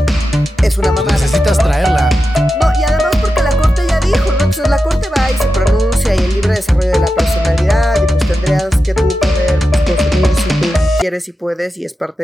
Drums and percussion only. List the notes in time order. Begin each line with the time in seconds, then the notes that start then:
0.08 kick, snare, closed hi-hat
0.20 closed hi-hat
0.33 closed hi-hat
0.46 closed hi-hat
0.59 kick, closed hi-hat
0.71 closed hi-hat
0.84 closed hi-hat
0.97 closed hi-hat
1.09 kick, snare, closed hi-hat
1.22 closed hi-hat
1.35 closed hi-hat
1.48 closed hi-hat
1.60 kick, closed hi-hat
1.73 closed hi-hat
1.86 closed hi-hat
1.98 closed hi-hat
2.11 kick, snare, closed hi-hat
2.24 closed hi-hat
2.36 closed hi-hat
2.49 closed hi-hat
2.62 kick, closed hi-hat
2.75 closed hi-hat
2.87 closed hi-hat
3.00 closed hi-hat
3.13 kick, snare, closed hi-hat
3.25 closed hi-hat
3.38 closed hi-hat
3.51 closed hi-hat
3.64 kick, closed hi-hat
3.76 closed hi-hat
3.89 closed hi-hat
4.02 closed hi-hat
4.14 kick, snare, closed hi-hat
4.27 closed hi-hat
4.40 closed hi-hat
4.53 closed hi-hat
4.65 kick, closed hi-hat
4.78 closed hi-hat
4.91 closed hi-hat
5.03 closed hi-hat
5.16 kick, snare, closed hi-hat
5.29 closed hi-hat
5.41 closed hi-hat
5.54 closed hi-hat
5.67 kick, closed hi-hat
5.80 closed hi-hat
5.92 closed hi-hat
6.05 closed hi-hat
6.18 kick, snare, closed hi-hat
6.31 closed hi-hat
6.43 closed hi-hat
6.56 closed hi-hat
6.69 kick, closed hi-hat
6.82 closed hi-hat
6.94 closed hi-hat
7.07 closed hi-hat
7.19 kick, snare, closed hi-hat
7.32 closed hi-hat
7.45 closed hi-hat
7.58 closed hi-hat
7.70 kick, closed hi-hat
7.83 closed hi-hat
7.96 closed hi-hat
8.09 closed hi-hat
8.21 kick, snare, closed hi-hat
8.34 closed hi-hat
8.46 closed hi-hat
8.59 closed hi-hat
8.72 kick, closed hi-hat
8.85 closed hi-hat
8.98 closed hi-hat
9.10 closed hi-hat
9.23 kick, snare, closed hi-hat
9.35 closed hi-hat
9.48 closed hi-hat
9.61 closed hi-hat
9.74 kick, snare, closed hi-hat
9.86 snare, closed hi-hat
9.99 snare, closed hi-hat
10.12 snare, closed hi-hat
10.24 kick, snare, closed hi-hat
10.37 snare, closed hi-hat
10.50 snare, closed hi-hat
10.63 snare, closed hi-hat
10.75 kick, closed hi-hat, crash